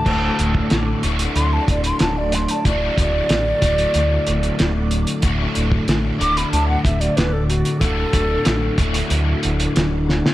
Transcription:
<<
  \new Staff \with { instrumentName = "Flute" } { \time 4/4 \key d \major \tempo 4 = 93 a''4. r8 c'''16 a''16 d''16 c'''16 a''16 d''16 c'''16 a''16 | d''8 d''2. r8 | r4. d'''16 b''16 a''16 fis''16 e''16 d''16 b'16 a'16 fis'8 | a'2 r2 | }
  \new Staff \with { instrumentName = "String machine" } { \time 4/4 \key d \major <fis a d''>1~ | <fis a d''>1~ | <fis a d''>1~ | <fis a d''>1 | }
  \new Staff \with { instrumentName = "Overdriven electric guitar" } { \clef bass \time 4/4 \key d \major <d, a, d a fis'>4. <d, a, d a fis'>2~ <d, a, d a fis'>8 | <d, a, d a fis'>4. <d, a, d a fis'>2~ <d, a, d a fis'>8 | <d, a, d a fis'>4. <d, a, d a fis'>2~ <d, a, d a fis'>8 | <d, a, d a fis'>4. <d, a, d a fis'>2~ <d, a, d a fis'>8 | }
  \new Staff \with { instrumentName = "Fingered electric bass" } { \clef bass \time 4/4 \key d \major d,,8 d,,8 a,,8 d,,8 d,8 d,,8 d,,4 | d,,8 d,,8 a,,8 d,,8 d,8 d,,8 d,,4 | d,,8 d,,8 a,,8 d,,8 d,8 d,,8 d,,4 | d,,8 d,,8 a,,8 d,,8 d,8 d,,8 d,,4 | }
  \new DrumStaff \with { instrumentName = "Drums" } \drummode { \time 4/4 <cymc bd>8 hh16 bd16 <hh sn>8 hh16 hh16 hh8 <hh bd>16 hh16 <hh sn>8 <hh sn>16 hh16 | <hh bd>8 <hh bd>8 <hh sn>8 <hh bd>16 hh16 hh8 hh16 hh16 <hh sn>8 hh16 hh16 | <hh bd>8 hh16 bd16 <hh sn>8 hh16 hh16 hh8 <hh bd>16 hh16 <hh sn>8 hh16 hh16 | <hh bd>8 <hh bd>8 <hh sn>8 <hh bd>16 hh16 hh8 hh16 hh16 <hh sn>8 sn16 sn16 | }
>>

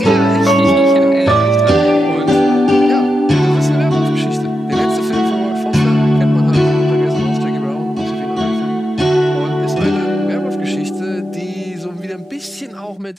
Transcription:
<<
  \new Staff \with { instrumentName = "Clean electric guitar" } { \time 4/4 \key d \mixolydian \tempo 4 = 74 a'8 cis''4 d''2 r8 | r1 | r1 | r1 | }
  \new Staff \with { instrumentName = "Steel-string acoustic guitar" } { \time 4/4 \key d \mixolydian <a, g cis' e'>8. <g cis' e'>8. <a, g e'>8 <e b d' g'>8. <b d' g'>8 <b d' g'>8. | <d a e' fis'>8. <a e' fis'>4 <a e' fis'>8 <a e' fis'>8. <d a e' fis'>4 | <d a e' fis'>8. <a e' fis'>4 <a e' fis'>8 <a e' fis'>8. <d a e' fis'>4 | <e g d' fis'>1 | }
>>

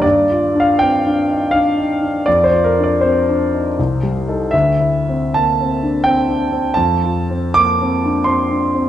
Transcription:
\new Staff \with { instrumentName = "Grand piano" } { \time 3/4 \key g \minor \tempo 4 = 80 << { d''8. f''16 g''4 f''4 | d''16 c''16 bes'16 d''16 c''4. r8 | e''4 a''4 g''4 | a''4 d'''4 c'''4 | } \\ { \tuplet 3/2 { g,8 f'8 d'8 c'8 d'8 ees'8 d'8 ees'8 d'8 } | \tuplet 3/2 { f,8 f'8 d'8 c'8 d'8 ees'8 c,8 g8 <ees' a'>8 } | \tuplet 3/2 { d,8 e'8 c'8 bes8 c'8 d'8 c'8 d'8 c'8 } | \tuplet 3/2 { f,8 f'8 c'8 bes8 c'8 d'8 c'8 d'8 c'8 } | } >> }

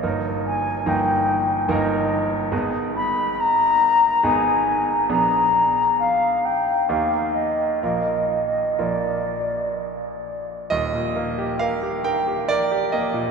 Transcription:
<<
  \new Staff \with { instrumentName = "Flute" } { \time 3/4 \key ees \major \tempo 4 = 69 r8 aes''8 g''4 ees''4 | r8 ces'''8 bes''4 aes''4 | bes''4 f''8 g''8 f''8 ees''8 | ees''4 d''4 r4 |
r2. | }
  \new Staff \with { instrumentName = "Grand piano" } { \time 3/4 \key ees \major << { <g,, bes ees' bes'>4 <g,, bes ees' bes'>4 <g,, bes ees' bes'>4 | <aes,, ces' ees' aes'>2 <aes,, ces' ees' aes'>4 | <bes,, ces' d' aes'>2 <ees, bes ees' g'>4 | <bes,, bes f' bes'>4 <bes,, bes f' bes'>2 |
ees''4 f''8 g''8 d''8 ees''8 | } \\ { r2. | r2. | r2. | r2. |
<ees,, ees,>16 bes,16 bes16 g'16 bes'16 g'16 bes'16 g'16 bes'16 g'16 bes16 bes,16 | } >> }
>>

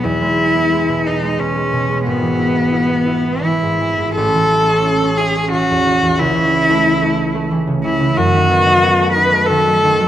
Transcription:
<<
  \new Staff \with { instrumentName = "Cello" } { \time 3/4 \key e \major \tempo 4 = 89 e'4. dis'8 cis'4 | b2 e'4 | a'4. gis'8 fis'4 | e'2 r8 e'8 |
\key b \phrygian fis'4. b'8 a'4 | }
  \new Staff \with { instrumentName = "Harp" } { \time 3/4 \key e \major <b' b''>2.~ | <b' b''>2. | r2. | r2. |
\key b \phrygian r2. | }
  \new Staff \with { instrumentName = "Harp" } { \clef bass \time 3/4 \key e \major <e, b>16 gis16 e'16 b16 gis16 b,16 b16 gis16 b,16 gis16 b,16 gis16 | gis,,16 e16 e'16 b16 e'16 b16 e'16 b16 e16 gis,16 e16 gis,16 | a,,16 e16 e'16 cis'16 e'16 cis'16 e'16 cis'16 e16 e,16 e16 e,16 | cis,16 e16 e'16 a16 e'16 a16 e'16 a16 e16 cis16 e16 cis16 |
\key b \phrygian fis,16 dis16 b16 dis'16 b16 a16 dis'16 a16 dis16 fis16 dis16 fis16 | }
>>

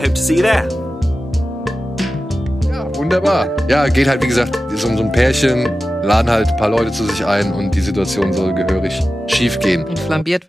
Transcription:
<<
  \new Staff \with { instrumentName = "Soft synth lead" } { \time 4/4 \key d \minor \tempo 4 = 94 c''2 r2 | c''8 d''4. c''4. e''8 | d''4. f''2 r8 | r8 c''8 e''4 d''4. c''8 | }
  \new Staff \with { instrumentName = "Clean electric guitar" } { \time 4/4 \key d \minor <c g bes e'>8 bes8 e'8 g8 bes8 g8 e'8 g8 | d8 f'8 a'8 c'8 f'8 c'8 a'8 c'8 | d8 f'8 a'8 c'8 f'8 c'8 a'8 c'8 | c8 bes8 e'8 g8 bes8 g8 e'8 g8 | }
  \new Staff \with { instrumentName = "Picked electric bass" } { \clef bass \time 4/4 \key d \minor c,8. e,8. c,8. r16 c,4 c,8 | d,8. f,8. d,8. r16 d,4 c,8 | d,8. f,8. d,8. r16 d,4 bes,,8 | c,8. e,8. c,8. r16 c,4 g,,8 | }
  \new DrumStaff \with { instrumentName = "Drums" } \drummode { \time 4/4 <hh bd>8 hh16 <bd ss>16 hh8 <hh bd>8 <hh bd>8 <hh ss>8 <hh sn>16 tommh16 <hh toml>16 tomfh16 | <hh bd>8 hh16 ss16 hh8 <hh bd ss>8 <hh bd>8 <hh ss>8 <hh ss>8 hh8 | <hh bd>8 hh16 ss16 hh8 <hh bd>8 <hh bd>8 <hh ss>8 <hh ss>8 hh8 | <hh bd>8 hh16 ss16 hh8 <hh bd ss>8 <hh bd>8 <hh ss>8 <hh ss>8 hh8 | }
>>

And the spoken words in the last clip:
hope to see you there. Ja, wunderbar. ja, geht halt, wie gesagt, so, so ein Pärchen, laden halt ein paar Leute zu sich ein und die Situation soll gehörig schief gehen. Und flambiert